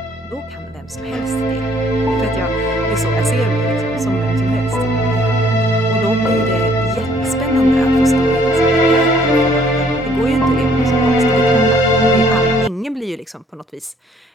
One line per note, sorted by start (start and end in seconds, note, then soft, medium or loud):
0.00 0.72 E1 soft
0.00 0.73 E2 soft
0.00 0.54 E5 soft
0.91 3.92 A1 soft
0.91 2.40 C4 soft
0.91 3.92 A4 soft
0.91 3.92 C5 soft
0.91 3.92 E5 soft
2.07 4.30 A5 soft
2.44 3.20 E4 medium
3.20 3.96 D4 soft
3.96 6.96 A1 soft
3.96 4.72 C4 medium
3.96 6.96 A4 soft
3.96 6.96 E5 soft
4.72 5.46 B3 soft
4.72 6.96 B4 soft
4.72 6.96 B5 soft
5.49 7.00 A3 medium
6.25 8.48 C5 soft
6.25 8.48 E6 soft
6.99 10.00 F1 soft
6.99 8.52 C4 medium
6.99 9.99 A4 soft
6.99 10.00 C5 soft
6.99 10.00 F5 medium
8.52 9.26 E4 medium
9.28 10.04 D4 medium
10.03 12.68 F1 medium
10.03 10.78 C4 medium
10.03 12.68 A4 medium
10.03 12.68 C5 medium
10.03 12.68 F5 medium
10.42 12.65 C6 medium
10.79 11.55 B3 medium
11.55 12.68 A3 medium